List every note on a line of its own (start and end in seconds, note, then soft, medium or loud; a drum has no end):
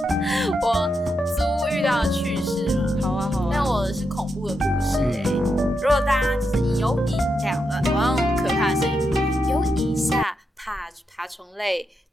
0.04 0.09 F#5 medium
0.09 0.59 D#2 loud
0.09 0.55 F3 medium
0.09 0.55 G3 medium
0.09 0.56 D4 medium
0.09 0.54 G5 loud
0.09 shaker medium
0.29 shaker soft
0.41 shaker soft
0.53 0.75 F5 medium
0.61 muted upright bass stroke soft
0.61 shaker soft
0.73 1.35 F2 medium
0.73 1.19 D#5 loud
0.73 shaker medium
0.94 shaker soft
1.06 low conga medium
1.06 shaker medium
1.19 1.40 D5 medium
1.26 shaker soft
1.37 1.99 D2 medium
1.37 1.62 F5 medium
1.37 high conga soft
1.37 shaker medium
1.59 1.83 D#5 medium
1.59 shaker medium
1.71 2.00 F3 soft
1.71 2.00 G3 soft
1.71 2.00 D4 medium
1.71 shaker soft
1.84 2.05 D5 medium
1.91 high conga medium
1.91 shaker medium
2.02 2.52 D#2 medium
2.02 2.64 F3 medium
2.02 2.64 G3 medium
2.02 2.65 C#4 medium
2.02 2.48 C#5 medium
2.02 shaker medium
2.24 shaker soft
2.36 low conga medium
2.36 shaker soft
2.47 2.69 A#4 medium
2.55 muted upright bass stroke soft
2.55 shaker soft
2.66 3.16 G#1 medium
2.66 5.22 D3 medium
2.66 5.21 G3 medium
2.66 5.21 A#3 medium
2.66 5.22 C4 soft
2.66 4.25 C5 medium
2.66 shaker medium
2.88 shaker soft
3.01 shaker soft
3.19 muted upright bass stroke soft
3.19 shaker soft
3.32 3.95 A#1 medium
3.32 shaker medium
3.53 shaker soft
3.65 low conga medium
3.65 shaker medium
3.85 shaker soft
3.95 4.57 G1 medium
3.95 high conga soft
3.95 shaker medium
4.17 shaker medium
4.28 shaker soft
4.49 high conga medium
4.49 shaker medium
4.60 5.10 F#1 medium
4.60 4.94 G5 loud
4.60 shaker medium
4.81 shaker soft
4.93 5.09 D#5 medium
4.93 low conga medium
4.93 shaker medium
5.12 muted upright bass stroke soft
5.12 shaker soft
5.24 5.74 G1 loud
5.24 5.71 F3 medium
5.24 5.71 G#3 soft
5.24 5.72 B3 medium
5.24 5.56 B4 medium
5.24 shaker medium
5.45 high conga medium
5.45 shaker soft
5.58 5.89 D5 medium
5.58 high conga soft
5.58 shaker soft
5.76 muted upright bass stroke soft
5.76 shaker soft
5.89 6.51 G#1 medium
5.89 6.20 D5 loud
5.89 shaker medium
6.11 shaker soft
6.22 6.52 B4 medium
6.22 low conga medium
6.22 shaker medium
6.42 high conga medium
6.42 shaker soft
6.53 7.15 A#1 loud
6.53 7.79 D3 medium
6.53 7.79 G#3 soft
6.53 7.79 C4 medium
6.53 6.99 A#4 medium
6.53 high conga soft
6.53 shaker medium
6.74 shaker medium
6.87 shaker soft
6.98 7.05 C5 medium
7.07 high conga medium
7.07 shaker medium
7.13 7.19 E5 medium
7.18 7.80 D2 loud
7.18 7.79 F5 medium
7.18 shaker medium
7.39 shaker soft
7.52 low conga medium
7.52 shaker soft
7.71 shaker soft
7.80 8.33 C2 medium
7.80 9.71 C3 medium
7.80 9.72 F3 medium
7.80 9.73 A#3 medium
7.80 8.13 C4 medium
7.84 9.74 C4 medium
7.84 8.17 D#4 medium
7.84 9.75 G4 medium
7.84 shaker medium
8.04 shaker soft
8.15 8.45 D4 medium
8.15 8.49 F4 medium
8.15 shaker soft
8.35 muted upright bass stroke soft
8.35 shaker soft
8.48 9.09 D2 medium
8.48 8.78 D#4 medium
8.48 8.82 G4 medium
8.48 shaker medium
8.69 shaker soft
8.80 9.10 G4 medium
8.80 9.14 A#4 loud
8.80 low conga medium
8.80 shaker soft
9.00 shaker soft
9.12 9.73 C2 loud
9.12 10.05 D#4 medium
9.12 10.10 G4 medium
9.12 high conga soft
9.12 shaker medium
9.32 shaker soft
9.44 shaker soft
9.65 high conga medium
9.65 shaker medium
9.75 10.23 D2 medium
9.75 10.23 C3 soft
9.75 10.23 F3 soft
9.75 10.23 A#3 soft
9.75 10.23 D#4 soft
9.75 10.23 A#4 medium
9.75 shaker medium
9.97 shaker soft
10.09 10.23 D#4 medium
10.09 10.20 G4 medium
10.09 low conga medium
10.09 shaker soft